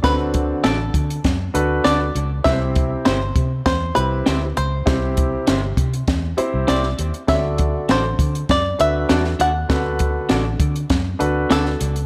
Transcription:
<<
  \new Staff \with { instrumentName = "Five-string banjo" } { \time 4/4 \key d \mixolydian \tempo 4 = 100 b'4 a'2 d''4 | e''4 c''4 c''8 b'4 c''8~ | c''2~ c''8 r8 d''4 | e''4 c''4 d''8 e''4 fis''8~ |
fis''2~ fis''8 r8 a'4 | }
  \new Staff \with { instrumentName = "Clean electric guitar" } { \time 4/4 \key d \mixolydian r4 <d' fis' a' d''>8 r4. <d' fis' a' d''>8 r8 | r4 <c' e' g' c''>8 r4. <c' e' g' c''>8 r8 | r4 <c' e' g' c''>8 r4. <c' e' g' c''>8 r8 | r4 <d' fis' a' d''>8 r4. <d' fis' a' d''>8 <d' fis' a' d''>8 |
r4 <d' fis' a' d''>8 r4. <d' fis' a' d''>8 r8 | }
  \new Staff \with { instrumentName = "Grand piano" } { \time 4/4 \key d \mixolydian <c' d' fis' a'>4 r4. <d' fis' a' b'>4 r8 | <c' e' g' b' c''>4 r4. <c' e' g' e''>4 r8 | <c' e' g' c''>4 r4. <c' e' g' c''>4 r8 | <d' fis' a' cis'' d''>4 r4. <d' fis' a' b'>4 r8 |
<d' fis' a' b'>4 r4. <d' fis' a' b'>4 r8 | }
  \new Staff \with { instrumentName = "Grand piano" } { \clef bass \time 4/4 \key d \mixolydian d4. r2 r8 | c4. r2 r8 | c4. r2 r8 | d4. r2 r8 |
d4. r2 r8 | }
  \new Staff \with { instrumentName = "Fingered electric bass" } { \clef bass \time 4/4 \key d \mixolydian d,4 a,,8 d8 fis,8 d,8 d,8 cis,8 | c,4 g,,8 c8 e,8 c,8 d,8 cis,8 | c,4 g,,8 c8 e,8 r16 c,16 c,8 ees,16 r16 | d,4 a,,8 d8 fis,8 d,8 e,8 ees,8 |
d,4 a,,8 d8 fis,8 d,8 d,8 cis,8 | }
  \new DrumStaff \with { instrumentName = "Drums" } \drummode { \time 4/4 <hh bd sn>8 <hh bd>8 <hh sn>8 <hh bd>16 hh16 <hh bd sn>8 hh8 <hh sn>8 hh8 | <hh bd sn>8 <hh bd>8 <hh sn>8 <hh bd>8 <hh bd sn>8 hh8 <hh sn>8 hh8 | <hh bd sn>8 <hh bd>8 <hh sn>8 <hh bd>16 hh16 <hh bd sn>8 hh8 <hh sn>16 sn16 hh16 hh16 | <hh bd sn>8 <hh bd>8 <hh sn>8 <hh bd>16 hh16 <hh bd sn>8 hh8 <hh sn>16 sn16 hh8 |
<hh bd sn>8 <hh bd>8 <hh sn>8 <hh bd>16 hh16 <hh bd sn>8 hh8 <hh sn>16 sn16 hh16 hh16 | }
>>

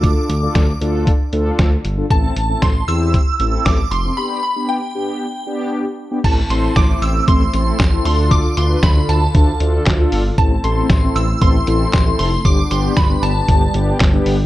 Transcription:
<<
  \new Staff \with { instrumentName = "Synth bell" } { \time 4/4 \key a \minor \tempo 4 = 116 d'''4. r2 r8 | a''4 c'''8 e'''4. d'''8 c'''8 | b''8 b''8 g''4. r4. | a''8 c'''8 d'''8 e'''8 c'''4. c'''8 |
d'''8 c'''8 b''8 a''4 r4. | a''8 c'''4 e'''8 c'''4. c'''8 | d'''8 c'''8 b''8 a''4 r4. | }
  \new Staff \with { instrumentName = "Analog polysynth" } { \time 4/4 \key a \minor <d' f' a'>8 r16 <d' f' a'>8 r16 <d' f' a'>8 r8 <d' f' a'>8. r8 <d' f' a'>16 | <c' e' a'>8 r16 <c' e' a'>8 r16 <c' e' g'>8 r8 <c' e' a'>8. r8 <c' e' a'>16 | <b d' g'>8 r16 <b d' g'>8 r16 <b d' g'>8 r8 <b d' g'>8. r8 <b d' g'>16 | <c' e' a'>16 r16 <c' e' a'>8 r16 <c' e' c''>8 r16 <c' e' a'>16 r16 <c' e' a'>8 r16 <c' e' a'>16 <d' f' a'>8~ |
<d' f' a'>16 r16 <d' f' b'>8 r16 <d' f' a'>8 r16 <d' f' a'>16 r16 <d' f' a'>8 r16 <d' f' a'>8 r16 | <c' e' a'>16 r16 <c' e' a'>8 r16 <c' e' a'>8 r16 <c' e' a'>16 r16 <c' e' a'>8 r16 <c' e' a'>8 r16 | <b d' g'>16 r16 <b d' g'>8 r16 <b d' g'>8 r16 <b d' g'>16 r16 <b d' g'>8 r16 <b d' g'>8 r16 | }
  \new Staff \with { instrumentName = "Analog synth pad" } { \time 4/4 \key a \minor r1 | r1 | r1 | <a c' e'>2.~ <a c' e'>8 <d d' f' a'>8~ |
<d d' f' a'>1 | <a c' e'>1 | <g b d'>1 | }
  \new Staff \with { instrumentName = "Analog synth bass" } { \clef bass \time 4/4 \key a \minor d,8 d,8 d,8 d,8. r16 d,8 d,8 g,,8 | a,,8 a,,8 a,,8 e,8. r16 a,,8 a,,8 f,,8 | r1 | a,,8 a,,8 a,,8 a,,8 a,,8 a,,8 a,,8 d,8~ |
d,8 d,8 d,8 d,8 d,8 d,8 d,8 g,,8 | a,,8 a,,8 a,,8 a,,8 a,,8 a,,8 a,,8 f,,8 | g,,8 g,,8 g,,8 g,,8 g,,8 g,,8 g,,8 g,,8 | }
  \new DrumStaff \with { instrumentName = "Drums" } \drummode { \time 4/4 <hh bd>8 hh8 <hh bd sn>8 hh8 <hh bd>8 hh8 <hh bd sn>8 hh8 | <hh bd>8 hh8 <hh bd sn>8 hh8 <hh bd>8 hh8 <hh bd sn>8 hh8 | r4 r4 r4 r4 | <cymc hh bd>8 hh8 <hh bd sn>8 hh8 <hh bd>8 hh8 <hc hh bd sn>8 hho8 |
<hh bd>8 hh8 <hh bd sn>8 hh8 <hh bd>8 hh8 <hc hh bd sn>8 hho8 | <hh bd>8 hh8 <hh bd sn>8 hh8 <hh bd>8 hh8 <hc hh bd sn>8 hho8 | <hh bd>8 hh8 <hh bd sn>8 hh8 <hh bd>8 hh8 <hc hh bd sn>8 hho8 | }
>>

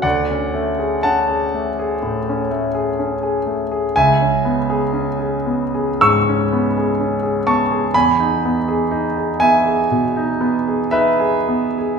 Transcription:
\new Staff \with { instrumentName = "Grand piano" } { \time 4/4 \key d \mixolydian \tempo 4 = 62 << { <d'' fis''>4 <fis'' a''>4. r4. | \key cis \minor <e'' gis''>2 <cis''' e'''>4. <a'' cis'''>8 | <gis'' b''>4. <e'' gis''>4. <b' e''>4 | } \\ { d,16 cis'16 a16 gis'16 cis'16 gis'16 a16 gis'16 a,16 cis'16 a16 gis'16 cis'16 gis'16 a16 gis'16 | cis,16 cis'16 b16 gis'16 cis'16 gis'16 b16 gis'16 gis,16 cis'16 b16 gis'16 cis'16 gis'16 b16 gis'16 | e,16 dis'16 b16 gis'16 dis'16 gis'16 b16 gis'16 b,16 dis'16 b16 gis'16 dis'16 gis'16 b16 gis'16 | } >> }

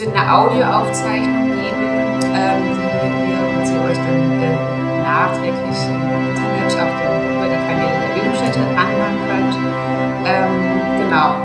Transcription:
<<
  \new Staff \with { instrumentName = "Violin section" } { \time 12/8 \key c \major \tempo 4. = 43 e''1. | e''1. | }
  \new Staff \with { instrumentName = "Harp" } { \time 12/8 \key c \major c16 c'16 g16 e'16 c''16 g'16 e''16 g'16 e'16 g16 c'16 g16 c16 c'16 g16 e'16 c''16 g'16 e''16 g'16 e'16 g16 c'16 g16 | c16 c'16 g16 e'16 c''16 g'16 e''16 g'16 e'16 g16 c'16 g16 c16 c'16 g16 e'16 c''16 g'16 e''16 g'16 e'16 g16 c'16 g16 | }
  \new Staff \with { instrumentName = "Violin section" } { \time 12/8 \key c \major g16 c'16 e'16 g'16 e'16 c'16 g16 c'16 e'16 g'16 e'16 c'16 g16 c'16 e'16 g'16 e'16 c'16 g16 c'16 e'16 g'16 e'16 c'16 | g16 c'16 e'16 g'16 e'16 c'16 g16 c'16 e'16 g'16 e'16 c'16 g16 c'16 e'16 g'16 e'16 c'16 g16 c'16 e'16 g'16 e'16 c'16 | }
  \new Staff \with { instrumentName = "Viola section" } { \time 12/8 \key c \major c'1. | c'1. | }
  \new Staff \with { instrumentName = "Cello section" } { \clef bass \time 12/8 \key c \major c1. | c1. | }
>>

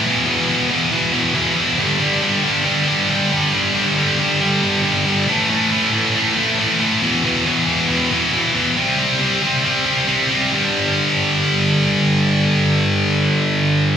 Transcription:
\new Staff \with { instrumentName = "Distorted electric guitar" } { \clef bass \time 4/4 \key g \major \tempo 4 = 137 <e, b, e>8 <e, b, e>8 <e, b, e>8 <e, b, e>8 <e, b, e>8 <e, b, e>8 <e, b, e>8 <e, b, e>8 | <g, d g>8 <g, d g>8 <g, d g>8 <g, d g>8 <g, d g>8 <g, d g>8 <g, d g>8 <g, d g>8 | <g, d g>8 <g, d g>8 <g, d g>8 <g, d g>8 <g, d g>8 <g, d g>8 <g, d g>8 <g, d g>8 | <a, e a>8 <a, e a>8 <a, e a>8 <a, e a>8 <a, e a>8 <a, e a>8 <a, e a>8 <a, e a>8 |
<e, b, e>8 <e, b, e>8 <e, b, e>8 <e, b, e>8 <e, b, e>8 <e, b, e>8 <e, b, e>8 <e, b, e>8 | <c g c'>8 <c g c'>8 <c g c'>8 <c g c'>8 <c g c'>8 <c g c'>8 <c g c'>8 <c g c'>8 | <g, d g>1~ | <g, d g>1 | }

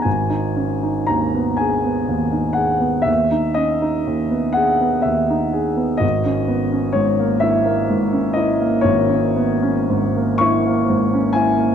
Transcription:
<<
  \new Staff \with { instrumentName = "Grand piano" } { \time 12/8 \key gis \minor \tempo 4. = 41 gis''4 ais''8 gis''4 fis''8 e''8 dis''4 fis''8 e''4 | dis''4 cis''8 e''4 dis''8 cis''4. cis'''4 gis''8 | }
  \new Staff \with { instrumentName = "Grand piano" } { \time 12/8 \key gis \minor gis,,16 dis'16 cis'16 dis'16 dis,16 b16 gis'16 b16 dis,16 dis'16 gis'16 b16 dis,16 dis'16 cis'16 dis'16 dis,16 b16 gis'16 b16 dis,16 dis'16 gis'16 b16 | gis,,16 cis'16 b16 cis'16 gis,16 ais16 e'16 ais16 gis,16 cis'16 e'16 ais16 gis,,16 cis'16 b16 cis'16 gis,16 ais16 e'16 ais16 gis,16 cis'16 e'16 ais16 | }
>>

